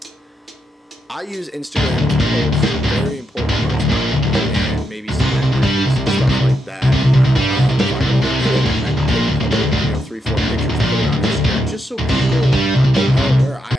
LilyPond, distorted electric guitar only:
\new Staff \with { instrumentName = "Distorted electric guitar" } { \clef bass \time 4/4 \key c \mixolydian \tempo 4 = 139 r1 | d,16 d,16 d,16 d,16 bes,8 d,16 d,16 a,16 d,16 d,16 d,16 r8. d,16 | d,16 d,16 d,16 d,16 bes,8 d,16 d,16 a,16 d,16 d,16 d,16 r8. d,16 | c16 c16 c16 c16 g8 c16 c16 g16 c16 c16 c16 r8. c16 |
c16 c16 c16 c16 g8 c16 c16 g16 c16 c16 c16 c8 c8 | d,16 d,16 d,16 d,16 bes,8 d,16 d,16 a,16 d,16 d,16 d,16 r8. d,16 | d,16 d,16 d,16 d,16 bes,8 d,16 d,16 a,16 d,16 d,16 d,16 r8. d,16 | c16 c16 c16 c16 g8 c16 c16 g16 c16 c16 c16 r8. c16 | }